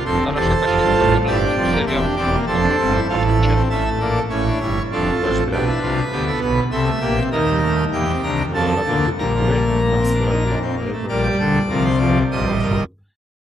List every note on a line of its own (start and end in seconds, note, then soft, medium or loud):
0.05 0.18 F1 medium
0.05 0.18 F2 medium
0.05 0.24 C4 medium
0.05 0.24 A4 medium
0.05 0.24 C5 medium
0.20 0.33 D1 medium
0.20 0.33 D2 medium
0.35 0.54 E1 medium
0.35 0.54 E2 medium
0.35 0.54 G4 medium
0.35 1.14 A4 medium
0.35 1.14 C5 medium
0.65 0.78 F1 medium
0.65 0.78 F2 medium
0.65 1.17 F4 medium
0.81 0.94 G1 medium
0.81 0.94 G2 medium
0.96 1.15 A1 loud
0.96 1.15 A2 medium
1.26 1.45 G1 loud
1.26 1.45 G2 loud
1.26 1.39 E4 medium
1.26 1.78 G4 medium
1.26 1.79 D5 medium
1.43 1.55 D4 medium
1.57 1.76 F1 loud
1.57 1.76 F2 medium
1.57 1.70 C4 medium
1.72 1.85 A#3 medium
1.86 2.05 E1 loud
1.86 2.05 E2 medium
1.86 2.00 C4 medium
1.86 2.39 G4 medium
1.86 2.06 E5 medium
2.02 2.15 D4 medium
2.17 2.36 E1 medium
2.17 2.36 E2 medium
2.17 2.30 C4 medium
2.17 2.36 D5 medium
2.32 2.45 A#3 medium
2.47 2.66 F1 medium
2.47 2.66 F2 loud
2.47 2.61 C4 medium
2.47 3.00 A4 medium
2.47 3.00 C5 medium
2.62 2.76 D4 medium
2.78 2.97 G1 loud
2.78 2.97 G2 medium
2.78 2.91 C4 medium
2.94 3.07 E4 medium
3.09 3.62 A1 medium
3.09 3.62 A2 medium
3.09 3.22 F4 medium
3.09 3.62 A4 medium
3.25 3.38 E4 medium
3.39 3.53 D4 medium
3.55 3.68 C4 medium
3.70 3.89 A1 medium
3.70 3.89 A2 medium
3.70 3.84 C#4 medium
3.70 4.23 A4 medium
3.70 3.89 E5 medium
3.85 3.99 A3 medium
4.00 4.20 A#1 medium
4.00 4.20 A#2 medium
4.00 4.19 A#3 medium
4.00 4.19 D5 medium
4.29 4.49 A1 medium
4.29 4.49 A2 medium
4.29 4.44 C#4 medium
4.29 4.59 E4 medium
4.29 4.82 C#5 medium
4.45 4.59 D4 medium
4.60 4.80 G1 medium
4.60 4.80 G2 medium
4.60 4.80 E4 medium
4.91 5.10 F1 medium
4.91 5.10 F2 medium
4.91 5.10 D4 medium
4.91 5.44 F4 medium
4.91 5.44 A4 medium
5.22 5.41 A1 medium
5.22 5.41 A2 medium
5.22 5.41 C4 medium
5.52 5.70 B1 medium
5.52 5.71 B2 medium
5.52 6.04 D4 medium
5.52 5.65 G4 medium
5.52 6.39 B4 medium
5.66 5.79 E4 medium
5.82 6.00 C2 medium
5.82 6.00 C3 medium
5.82 6.00 F4 medium
6.12 6.30 D2 medium
6.12 6.30 D3 medium
6.12 6.63 B3 medium
6.12 6.25 G4 medium
6.27 6.40 A4 medium
6.41 6.59 B1 medium
6.41 6.60 B2 medium
6.41 6.60 B4 medium
6.71 6.90 C2 medium
6.71 6.90 C3 medium
6.71 6.84 C4 medium
6.71 6.90 A4 medium
6.71 7.23 E5 medium
6.86 6.99 A3 medium
7.01 7.20 A#1 medium
7.01 7.20 A#2 medium
7.01 7.14 A#3 medium
7.01 7.20 G4 medium
7.16 7.29 C4 medium
7.31 7.84 D#2 medium
7.31 7.84 D#3 medium
7.31 7.45 A#3 medium
7.31 7.84 A#4 medium
7.31 7.84 D#5 medium
7.46 7.60 G3 medium
7.61 7.80 A3 medium
7.92 8.11 E2 medium
7.92 8.11 E3 medium
7.92 8.05 A#3 medium
7.92 8.45 G4 medium
7.92 8.11 G5 medium
8.08 8.21 C4 medium
8.23 8.42 C2 medium
8.23 8.42 C3 medium
8.23 8.43 D4 medium
8.23 8.42 A#5 medium
8.53 8.73 F2 medium
8.53 8.73 F3 medium
8.53 8.74 C4 medium
8.53 9.09 A4 medium
8.53 9.09 A5 medium
8.86 9.06 D2 medium
8.86 9.06 D3 medium
8.86 9.06 A#3 medium
9.18 10.55 A#1 medium
9.18 10.55 A#2 medium
9.18 9.32 G3 medium
9.18 10.55 A#4 medium
9.18 10.55 A#5 medium
9.34 9.48 F3 soft
9.49 9.64 G3 medium
9.65 9.79 A3 medium
9.80 9.95 A#3 medium
9.98 10.12 C4 medium
10.12 10.27 D4 medium
10.30 10.43 D#4 soft
10.45 10.59 D4 medium
10.61 10.75 C4 medium
10.77 10.90 A#3 medium
10.92 11.06 A3 medium
11.08 11.28 A#1 medium
11.08 11.28 A#2 medium
11.08 11.62 G3 medium
11.08 11.22 A#4 medium
11.08 11.96 D5 medium
11.24 11.37 G4 medium
11.39 11.58 D2 medium
11.39 11.58 D3 medium
11.39 11.58 A4 medium
11.69 12.23 C2 medium
11.69 12.23 C3 medium
11.69 11.89 F3 medium
11.69 11.83 A#4 medium
11.85 11.99 C5 medium
11.98 12.18 F3 medium
11.98 12.18 D5 medium
12.31 12.45 A#1 medium
12.31 12.45 A#2 medium
12.31 12.84 G3 medium
12.31 12.51 C5 medium
12.31 12.84 D#5 medium
12.46 12.60 A1 medium
12.46 12.60 A2 medium
12.61 12.75 G1 medium
12.61 12.75 G2 medium
12.61 12.80 A#4 medium
12.76 12.87 D#1 medium
12.76 12.87 D#2 medium